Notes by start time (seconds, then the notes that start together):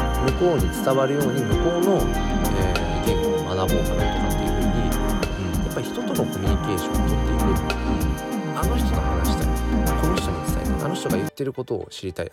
Already playing: A#1 A#3 C4 D#4 A#4 C5 F5 G6
0.00 G4
0.14 shaker
0.27 C2, kick, snare, mid tom, shaker
0.58 C2, kick, low conga, shaker
0.76 mid tom, shaker
0.90 shaker
1.20 D#4, mid tom, high conga, low conga, shaker
1.38 shaker
1.49 F1 G#3 C4 D#4 F4 D#5 G5, kick, shaker
1.53 G4
1.82 mid tom, shaker
1.98 D#1, muted conga, shaker
2.14 G4, shaker
2.30 mid tom, high conga
2.42 G#3 C4 D#4, muted conga, shaker
2.47 G5
2.61 kick, shaker
2.75 G#4, snare, mid tom, shaker
3.06 F1 A#4, kick, low conga, shaker
3.23 mid tom, shaker
3.38 shaker
3.68 F1 C5, mid tom, low conga, shaker
3.85 shaker
3.97 G#3 C4 D#4 G#4 G5, kick, shaker
4.16 mid tom
4.30 shaker
4.46 D#1, muted conga, shaker
4.61 mid tom, shaker
4.77 high conga
4.90 G#3 C4 D#4 G4, muted conga, shaker
5.09 mid tom, shaker
5.22 F1, kick, snare, shaker
5.53 F1, kick, mid tom, low conga, shaker
5.71 shaker
5.85 shaker
6.01 mid tom
6.15 muted conga, high conga, low conga, shaker
6.33 shaker
6.44 C2 A#3 C4 D#4 A#4 C5 G5, kick, mid tom, shaker
6.48 G4
6.78 shaker
6.94 A#1, mid tom, muted conga, shaker
7.09 shaker
7.25 high conga
7.37 A#3 C4 D#4, mid tom, muted conga, shaker
7.41 G4
7.56 kick, shaker
7.70 snare, shaker
7.86 mid tom
8.01 C2, kick, low conga, shaker
8.17 shaker
8.32 mid tom, shaker
8.63 C2, low conga, shaker
8.79 mid tom, shaker
8.92 A#3 C4 D#4, kick, shaker
8.96 G4
9.24 mid tom, shaker
9.41 A#1, kick, muted conga, shaker
9.56 shaker
9.72 mid tom, high conga
9.85 A#3 C4 D#4, muted conga, shaker
9.90 G4
10.03 shaker
10.17 D#2, kick, snare, mid tom, shaker
10.48 G1, kick, low conga, shaker
10.65 C2, mid tom, shaker
10.79 shaker
11.10 mid tom, muted conga, high conga, low conga, shaker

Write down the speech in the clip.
向こうに伝わるように向こうの、えー、言語を学ぼうかなとかっていうふうに、うん、やっぱり人とのコミュニケーションをとっていく、うん、あの人と話したい。この人に伝えたい。あの人が言ってることを知りたい。